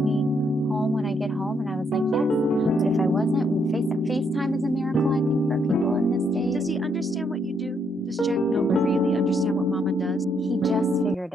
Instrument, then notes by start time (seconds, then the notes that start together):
tine electric piano
Already playing: D3 A3 B3 C#4 F#4
1.92 A3 F#4
2.13 D4 B4
2.30 C#4 A4
2.50 A3 F#4
2.65 E3 A3 B3
2.70 D4 G4
4.94 D#3 A#3 C4 D4 G4
5.69 F#3 A#3 C#4
5.74 E4 F#4
5.82 G4
8.19 C#4 A#4
8.37 A#3 G4
8.56 G3 E4
8.70 F#3 B3 C#4
8.75 D4 A4
10.62 F#3 B3 C#4 D4 A4